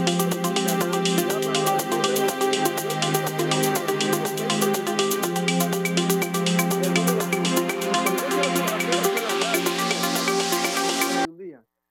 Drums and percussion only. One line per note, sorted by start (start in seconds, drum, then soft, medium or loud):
0.07 open hi-hat loud
0.20 closed hi-hat medium
0.20 cabasa medium
0.31 kick loud
0.31 closed hi-hat medium
0.31 cabasa medium
0.44 closed hi-hat medium
0.44 cabasa soft
0.56 open hi-hat loud
0.68 closed hi-hat medium
0.68 cabasa medium
0.81 kick loud
0.81 closed hi-hat medium
0.81 cabasa medium
0.93 closed hi-hat medium
0.93 cabasa soft
1.05 open hi-hat loud
1.18 closed hi-hat medium
1.18 cabasa medium
1.30 kick loud
1.30 closed hi-hat medium
1.30 cabasa medium
1.42 closed hi-hat medium
1.42 cabasa soft
1.55 open hi-hat loud
1.67 closed hi-hat medium
1.67 cabasa medium
1.79 kick loud
1.79 closed hi-hat medium
1.79 cabasa medium
1.92 closed hi-hat medium
1.92 cabasa soft
2.04 open hi-hat loud
2.16 closed hi-hat medium
2.16 cabasa medium
2.28 kick loud
2.28 closed hi-hat medium
2.28 cabasa medium
2.41 closed hi-hat medium
2.41 cabasa soft
2.53 open hi-hat loud
2.65 closed hi-hat medium
2.65 cabasa medium
2.78 kick loud
2.78 closed hi-hat medium
2.78 cabasa medium
2.90 closed hi-hat medium
2.90 cabasa soft
3.02 open hi-hat loud
3.14 closed hi-hat medium
3.14 cabasa medium
3.27 kick loud
3.27 closed hi-hat medium
3.27 cabasa medium
3.39 closed hi-hat medium
3.39 cabasa soft
3.51 open hi-hat loud
3.63 closed hi-hat medium
3.63 cabasa medium
3.75 kick loud
3.75 closed hi-hat medium
3.75 cabasa medium
3.88 closed hi-hat medium
3.88 cabasa soft
4.01 open hi-hat loud
4.13 closed hi-hat medium
4.13 cabasa medium
4.25 kick loud
4.25 closed hi-hat medium
4.25 cabasa medium
4.37 closed hi-hat medium
4.37 cabasa soft
4.50 open hi-hat loud
4.62 closed hi-hat medium
4.62 cabasa medium
4.74 kick loud
4.74 closed hi-hat medium
4.74 cabasa medium
4.87 closed hi-hat medium
4.87 cabasa soft
4.99 open hi-hat loud
5.11 closed hi-hat medium
5.11 cabasa medium
5.23 kick loud
5.23 closed hi-hat medium
5.23 cabasa medium
5.36 closed hi-hat medium
5.36 cabasa soft
5.48 open hi-hat loud
5.48 claves medium
5.60 closed hi-hat medium
5.60 cabasa medium
5.73 kick loud
5.73 closed hi-hat medium
5.73 cabasa medium
5.85 closed hi-hat medium
5.85 cabasa soft
5.85 claves soft
5.97 open hi-hat loud
6.10 closed hi-hat medium
6.10 cabasa medium
6.22 kick loud
6.22 closed hi-hat medium
6.22 cabasa medium
6.22 claves medium
6.34 closed hi-hat medium
6.34 cabasa soft
6.46 open hi-hat loud
6.59 closed hi-hat medium
6.59 cabasa medium
6.59 claves medium
6.71 kick loud
6.71 closed hi-hat medium
6.71 cabasa medium
6.83 closed hi-hat medium
6.83 cabasa soft
6.96 open hi-hat loud
6.96 claves medium
7.07 closed hi-hat medium
7.07 cabasa medium
7.20 kick loud
7.20 closed hi-hat medium
7.20 cabasa medium
7.32 closed hi-hat medium
7.32 cabasa soft
7.32 claves medium
7.45 open hi-hat loud
7.57 closed hi-hat medium
7.57 cabasa medium
7.69 kick loud
7.69 closed hi-hat medium
7.69 cabasa medium
7.69 claves medium
7.81 closed hi-hat medium
7.81 cabasa soft
7.94 open hi-hat loud
8.06 closed hi-hat medium
8.06 cabasa medium
8.06 claves medium
8.18 kick loud
8.18 closed hi-hat medium
8.18 cabasa medium
8.31 closed hi-hat medium
8.31 cabasa soft
8.43 open hi-hat loud
8.43 claves medium
8.56 closed hi-hat medium
8.56 cabasa medium
8.67 kick loud
8.67 closed hi-hat medium
8.67 cabasa medium
8.80 closed hi-hat medium
8.80 cabasa soft
8.80 claves medium
8.92 open hi-hat loud
9.04 closed hi-hat medium
9.04 cabasa medium
9.17 kick loud
9.17 closed hi-hat medium
9.17 cabasa medium
9.17 claves medium
9.29 closed hi-hat medium
9.29 cabasa soft
9.41 kick loud
9.41 open hi-hat loud
9.54 closed hi-hat medium
9.54 cabasa medium
9.54 claves medium
9.66 kick loud
9.66 closed hi-hat medium
9.66 cabasa medium
9.78 closed hi-hat medium
9.78 cabasa soft
9.91 kick loud
9.91 open hi-hat loud
9.91 claves medium
10.03 closed hi-hat medium
10.03 cabasa medium
10.15 kick loud
10.15 closed hi-hat medium
10.15 cabasa medium
10.28 closed hi-hat medium
10.28 cabasa soft
10.28 claves medium
10.40 kick loud
10.40 open hi-hat loud
10.52 closed hi-hat medium
10.52 cabasa medium
10.64 kick loud
10.64 closed hi-hat medium
10.64 cabasa medium
10.64 claves medium
10.77 closed hi-hat medium
10.77 cabasa soft
10.89 kick loud
10.89 open hi-hat loud
11.01 closed hi-hat medium
11.01 cabasa medium
11.01 claves medium